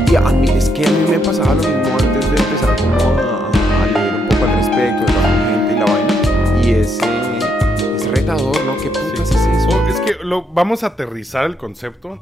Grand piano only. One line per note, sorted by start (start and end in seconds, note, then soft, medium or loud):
0.00 0.83 F5 medium
1.63 2.42 D#5 medium
2.40 2.66 C5 medium
2.67 2.72 D#5 medium
2.93 3.18 D5 medium
3.18 3.69 C5 medium
3.70 3.95 D#5 medium
3.95 4.47 F5 loud
4.48 4.72 G#5 loud
4.72 5.24 G5 loud
5.24 5.70 F5 loud
5.77 6.22 G#5 medium
5.87 6.18 D5 medium
6.20 6.25 D5 medium
6.26 7.04 D#5 medium
7.02 7.41 F5 loud
7.42 8.59 D#5 loud
8.56 8.94 C5 medium
8.95 9.34 C5 medium
9.35 9.69 A4 medium
9.72 9.93 B4 medium
9.95 10.10 C#5 medium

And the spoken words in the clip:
Y a mí, es que a mí me pasaba lo mismo antes de empezar como a, leer un poco al respecto, de hablar Sí. con gente y la vaina. Y ese es retador, ¿no? ¿Qué putas Sí. es eso? Oh, es que lo, vamos a aterrizar el concepto.